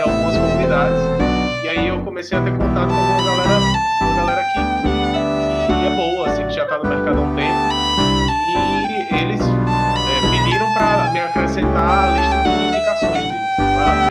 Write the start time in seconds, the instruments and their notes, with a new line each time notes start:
Already playing: violin E5
0.05 grand piano A1 A2 C3 A3 B3 E4, upright bass A1, bandoneon B3 C4 A4
0.32 grand piano E1 E2 C3 A3 C4 E4, upright bass E1, bandoneon C4 A4
0.63 violin C5
1.19 grand piano B1 B2 D3 F#3 B3 F#4, upright bass B1, bandoneon B3 D4 F#4, violin D5
1.75 upright bass F#1, grand piano F#1 F#2 D3 F#3 B3 F#4, bandoneon B3 D4 F#4
2.32 grand piano B1 B2 E3 G3 B3 G4, upright bass B1, bandoneon B3 E4 G4
2.59 upright bass B1, grand piano B1 B2 E3 G3 B3, bandoneon B3 E4 G4
2.63 grand piano G4
2.90 violin A5
3.19 violin B5
3.44 grand piano C2 C3 E3 G3 C4 G4, upright bass C2, bandoneon C4 E4 G4, violin B5
3.74 violin A5
4.00 grand piano G1 G2 E3 G3 C4 G4, upright bass G1, bandoneon C4 E4 G4
4.28 violin G5
4.56 upright bass D2, grand piano D2 D3 G3 B3 G4, bandoneon B3 D4 G4
4.78 violin G5
4.82 grand piano D2 D3 G3 B3 G4, upright bass D2, bandoneon B3 D4 G4, violin F#5
5.14 violin E5
5.68 grand piano D2 D3 F#3 A3 F#4, upright bass D2, bandoneon A3 D4 F#4, violin F#5
6.25 grand piano A1 A2 D3 F#3 A3 F#4, upright bass A1, bandoneon A3 D4 F#4, clarinet D5
6.68 clarinet C5
6.82 grand piano G1 G2 D3 A3 B3 G4, upright bass G1, bandoneon A3 B3 G4, clarinet B4
7.09 grand piano D2 D3 A3 B3, bandoneon A3 B3 G4
7.13 upright bass D2, grand piano G4
7.43 violin A5
7.71 violin B5
7.97 grand piano C2 C3 D3 G3 C4 E4, upright bass C2, bandoneon C4 D4 E4
8.28 violin A5
8.54 grand piano G1 G2 D3 G3 C4 E4, upright bass G1, bandoneon C4 D4 E4
8.84 violin G5
9.10 grand piano B1 B2 D3 G3 B3 F4, upright bass B1, bandoneon G3 B3 F4
9.38 grand piano B1 B2 D3 G3 B3 F4, upright bass B1, bandoneon G3 B3 F4
9.68 violin A5
9.96 violin B5
10.23 grand piano B1 B2 D3 G#3 B3 E4, upright bass B1, bandoneon G#3 D4 E4
10.51 violin A5
10.79 grand piano B1 B2 D3 G#3 B3 E4, upright bass B1, bandoneon G#3 D4 E4
11.07 violin G#5
11.35 upright bass C#2, grand piano C#2 C#3 G3 A3 E4, bandoneon A3 C#4 G4
11.60 upright bass C#2, grand piano C#2 C#3 G3 A3, bandoneon A3 C#4 G4
11.64 grand piano E4
11.90 violin G5
12.18 violin A5
12.31 violin G5
12.45 grand piano D2 D3 F#3 A3 F#4, upright bass D2, bandoneon A3 D4 F#4, violin F#5
12.73 violin E5
13.01 grand piano A1 A2 D3 F#3 A3 F#4, upright bass A1, bandoneon A3 D4 F#4
13.15 violin F#5
13.30 violin G5
13.58 grand piano G1 G2 D3 G3 B3 G4, upright bass G1, bandoneon B3 D4 G4
13.84 grand piano D2 D3 G3 B3 G4, upright bass D2, bandoneon B3 D4 G4, clarinet E5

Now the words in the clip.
algumas comunidades. E aí eu comecei a ter contato com alguma galera, uma galera que, que, que é boa, assim, que já está no mercado há um tempo. E eles é, pediram para me acrescentar a lista de indicações deles. Tipo, ah, tô